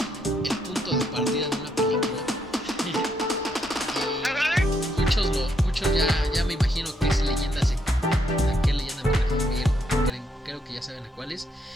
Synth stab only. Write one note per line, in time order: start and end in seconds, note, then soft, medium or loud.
0.00 0.22 E3 medium
0.00 0.22 D4 medium
0.00 0.23 G4 medium
0.24 0.43 E3 medium
0.24 0.43 D4 medium
0.24 0.43 G4 medium
0.90 0.99 C#3 medium
0.90 0.99 B3 medium
0.90 0.99 A4 loud
1.16 1.31 C#3 medium
1.16 1.31 B3 medium
1.16 1.31 A4 loud
1.77 1.89 C#3 medium
1.77 1.89 B3 medium
1.77 1.89 A4 loud
1.92 2.90 C#3 medium
1.92 2.91 B3 medium
1.92 2.91 B4 medium
2.94 3.16 C#3 loud
2.94 3.16 B3 medium
2.94 3.16 A4 loud
3.19 3.34 C#3 medium
3.19 3.34 B3 medium
3.19 3.34 A4 medium
3.95 4.06 C#3 loud
3.95 4.06 B3 medium
3.95 4.06 A4 loud
4.57 4.91 E3 loud
4.57 4.92 D4 loud
4.57 4.92 G4 loud
4.97 5.06 E3 loud
4.97 5.06 D4 medium
4.97 5.06 G4 loud
5.23 5.37 E3 medium
5.23 5.38 D4 medium
5.23 5.38 G4 loud
5.84 5.95 E3 loud
5.84 5.96 D4 medium
5.84 5.96 G4 loud
5.98 6.97 E3 medium
5.98 6.97 D4 medium
5.98 6.98 A4 medium
7.01 7.23 E3 loud
7.01 7.23 D4 medium
7.01 7.23 G4 loud
7.26 7.41 E3 medium
7.26 7.41 D4 medium
7.26 7.41 G4 medium
8.02 8.24 E3 loud
8.02 8.25 D4 medium
8.02 8.25 G4 loud
8.28 8.62 E3 loud
8.28 8.63 D4 medium
8.28 8.63 G4 loud
9.04 9.12 C#3 loud
9.04 9.13 B3 medium
9.04 9.13 A4 loud
9.29 9.44 C#3 medium
9.29 9.44 B3 medium
9.29 9.45 A4 loud
9.91 10.02 C#3 loud
9.91 10.02 B3 medium
9.91 10.03 A4 loud
10.05 10.10 C#3 medium
10.05 10.10 B3 medium